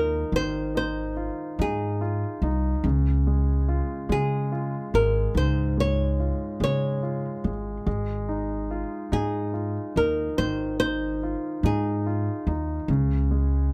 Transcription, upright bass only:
0.00 0.22 D#2 medium
0.32 1.28 G#1 medium
1.59 2.23 G#2 medium
2.42 2.74 C2 medium
2.84 3.80 C#2 medium
4.09 4.73 C#3 medium
4.94 5.26 G#1 medium
5.35 6.31 C#2 medium
6.60 7.24 C#3 medium
7.44 7.76 G#1 medium
7.86 8.82 G#1 medium
9.12 9.76 G#2 medium
9.96 10.28 D#2 medium
10.38 11.34 G#1 medium
11.63 12.27 G#2 medium
12.47 12.78 D#2 medium
12.88 13.73 C#2 medium

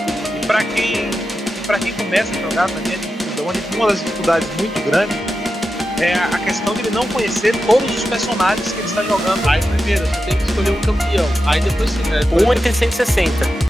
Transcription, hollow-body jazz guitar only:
0.00 0.57 G#3 medium
0.00 0.58 C#4 medium
0.00 0.58 D#4 medium
0.00 0.59 F4 medium
0.00 0.59 A#4 medium
0.59 0.92 G#3 medium
0.59 0.93 C#4 medium
0.59 0.93 D#4 medium
0.59 0.93 F4 medium
0.59 0.93 A#4 medium
0.93 1.96 G#3 medium
0.93 1.96 C#4 medium
0.93 1.97 D#4 medium
0.93 1.97 F4 medium
0.97 1.98 A#4 loud
1.98 2.31 G#3 medium
1.98 2.31 C#4 medium
1.98 2.32 D#4 medium
1.98 2.32 F4 medium
1.98 2.32 A#4 loud
2.32 3.35 G#3 medium
2.32 3.35 C#4 medium
2.32 3.36 D#4 medium
2.32 3.36 F4 medium
2.36 3.37 A#4 loud
3.71 4.74 G#3 medium
3.71 4.75 D#4 medium
3.71 4.75 F4 medium
3.71 4.76 G4 medium
3.75 4.76 A#4 medium
4.75 5.08 G#3 medium
4.75 5.09 D#4 medium
4.75 5.09 F4 medium
4.75 5.09 G4 medium
4.75 5.10 A#4 loud
5.09 6.12 G#3 medium
5.09 6.13 D#4 medium
5.09 6.14 G4 medium
5.13 6.14 A#4 loud
6.14 6.46 G#3 medium
6.14 6.47 D#4 medium
6.14 6.48 F4 medium
6.14 6.48 G4 medium
6.14 6.48 A#4 loud
6.47 7.52 G3 medium
6.47 7.51 G#3 medium
6.47 7.51 D#4 medium
6.47 7.52 F4 medium
6.47 7.53 A#4 loud
7.52 7.85 G#3 medium
7.52 7.86 D#4 medium
7.52 7.86 F4 medium
7.52 7.87 G4 medium
7.52 7.87 A#4 loud
7.86 8.74 G#3 medium
7.86 8.75 D#4 medium
7.86 8.76 G4 medium
7.90 8.76 A#4 loud
9.42 9.96 G#3 loud
9.42 9.96 C#4 medium
9.42 9.97 D#4 medium
9.42 9.97 F4 medium
9.47 9.98 A#4 loud
10.30 10.63 G#3 medium
10.30 10.64 C#4 medium
10.30 10.64 D#4 medium
10.30 10.64 F4 medium
10.30 10.64 A#4 loud
10.64 11.67 G#3 medium
10.64 11.68 C#4 medium
10.64 11.68 D#4 medium
10.64 11.69 F4 medium
10.68 11.69 A#4 loud
11.69 12.02 G#3 medium
11.69 12.02 C#4 medium
11.69 12.03 D#4 medium
11.69 12.03 F4 medium
11.69 12.03 A#4 loud
12.03 13.06 G#3 medium
12.03 13.06 C#4 medium
12.03 13.07 D#4 medium
12.03 13.07 F4 medium
12.07 13.08 A#4 loud
13.07 13.40 G#3 medium
13.07 13.41 C#4 medium
13.07 13.41 D#4 medium
13.07 13.42 F4 medium
13.07 13.42 A#4 loud
13.41 13.68 G#3 medium
13.41 13.68 C#4 medium
13.41 13.68 D#4 medium
13.41 13.68 F4 medium
13.41 13.68 A#4 loud

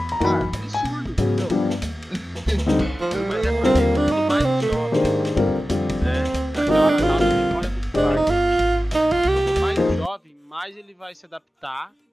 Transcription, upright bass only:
0.00 0.20 E2 medium
0.21 0.52 F#2 medium
0.53 0.84 G#2 medium
0.84 1.16 B2 medium
1.18 1.49 G#2 medium
1.50 1.81 G2 medium
1.82 2.13 D#2 medium
2.14 2.46 F2 medium
2.46 2.78 D2 medium
2.79 2.98 C2 medium
2.99 muted upright bass stroke soft
3.11 3.43 A#1 medium
3.43 3.74 D2 medium
3.75 4.07 D#2 medium
4.07 4.39 G2 medium
4.40 4.71 C3 medium
4.72 5.04 A#2 medium
5.04 5.36 G#2 medium
5.37 5.49 G2 medium
5.47 5.57 D#2 medium
5.58 5.68 C2 medium
5.69 6.01 F2 medium
6.02 6.33 D#2 medium
6.34 6.65 D2 medium
6.67 6.85 G1 medium
6.86 muted upright bass stroke soft
6.98 7.30 G#1 medium
7.30 7.49 A#1 medium
7.51 muted upright bass stroke soft
7.62 7.94 G1 medium
7.94 8.26 F1 medium
8.27 8.59 G1 medium
8.59 8.91 G#1 medium
8.92 9.23 A#1 medium
9.25 9.55 C2 medium
9.56 9.88 D#2 medium
9.89 10.06 F2 medium

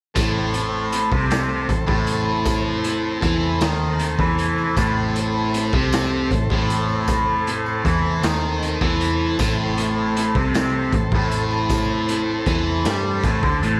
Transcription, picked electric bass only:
0.16 1.08 A1 medium
1.12 1.66 C2 medium
1.69 1.87 A1 medium
1.88 3.19 A1 loud
3.22 3.59 E2 medium
3.61 4.15 D#2 medium
4.19 4.73 E2 medium
4.77 5.69 A1 medium
5.73 6.27 C2 medium
6.31 6.49 A1 medium
6.50 7.81 A1 medium
7.85 8.21 E2 medium
8.23 8.77 D#2 loud
8.81 9.35 E2 medium
9.39 10.31 A1 medium
10.35 10.89 C2 medium
10.93 11.11 A1 medium
11.12 12.43 A1 loud
12.47 12.83 E2 medium
12.85 13.21 G2 medium
13.24 13.42 A1 medium
13.42 13.61 D2 medium
13.62 13.79 A1 medium

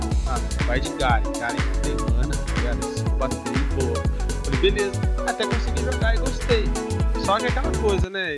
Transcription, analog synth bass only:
0.11 0.38 B1 loud
0.36 0.47 A1 medium
0.51 0.58 B1 medium
0.75 0.83 B1 medium
1.00 1.07 F#1 medium
1.74 2.04 F#1 medium
2.08 2.34 A1 loud
2.33 2.44 E1 medium
2.48 2.55 A1 medium
2.72 2.79 A1 loud
2.97 3.04 A2 medium
3.71 4.01 E2 medium
4.05 4.31 G#1 loud
4.29 4.41 F#1 medium
4.44 4.52 G#1 medium
4.69 4.76 G#1 loud
4.94 5.01 G#2 medium
5.67 5.98 D2 medium
6.02 6.28 F#1 loud
6.26 6.37 E1 medium
6.41 6.48 F#1 medium
6.66 6.73 F#1 medium
6.90 6.97 F#2 medium
7.64 7.94 C#2 medium
7.98 8.04 B1 loud

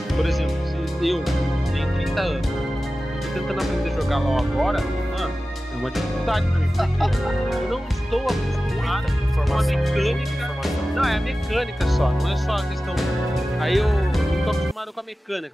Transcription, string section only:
0.09 2.42 F5 medium
0.09 2.42 C6 medium
0.09 2.42 D#6 medium
2.43 4.76 G#5 medium
2.43 3.60 A#5 medium
2.43 3.60 C6 medium
3.60 7.10 F5 medium
3.60 4.77 A#5 medium
3.60 4.77 D6 medium
4.78 9.43 D#5 medium
4.78 7.10 D#6 medium
7.14 9.45 G#5 medium
7.14 9.45 A#5 medium
7.14 10.61 C6 medium
9.47 10.63 D#5 medium
9.47 10.63 F5 medium
10.63 11.79 E5 medium
10.63 14.11 F#5 medium
10.63 11.80 G#5 medium
11.80 14.11 E5 medium
11.80 14.12 B5 medium
14.15 14.71 F5 medium
14.15 14.71 G5 medium
14.15 14.71 C6 medium

